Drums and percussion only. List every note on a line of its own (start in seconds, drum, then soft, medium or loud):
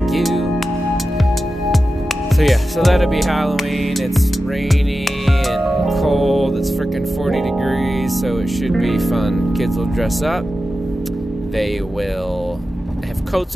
0.26 closed hi-hat medium
0.63 finger snap loud
0.63 closed hi-hat medium
1.00 closed hi-hat medium
1.20 kick medium
1.37 closed hi-hat medium
1.74 kick medium
1.74 closed hi-hat medium
2.11 finger snap loud
2.11 closed hi-hat medium
2.31 kick loud
2.48 kick medium
2.48 open hi-hat medium
2.85 kick loud
2.85 closed hi-hat medium
3.22 closed hi-hat medium
3.59 finger snap loud
3.59 closed hi-hat medium
3.96 closed hi-hat medium
4.16 kick medium
4.33 closed hi-hat medium
4.71 kick loud
4.71 closed hi-hat medium
5.07 finger snap loud
5.07 closed hi-hat medium
5.28 kick loud
5.44 closed hi-hat medium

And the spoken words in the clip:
you. So yeah, so that'll be Halloween. It's rainy and cold. It's freaking 40 degrees, so it should be fun. Kids will dress up. They will have coats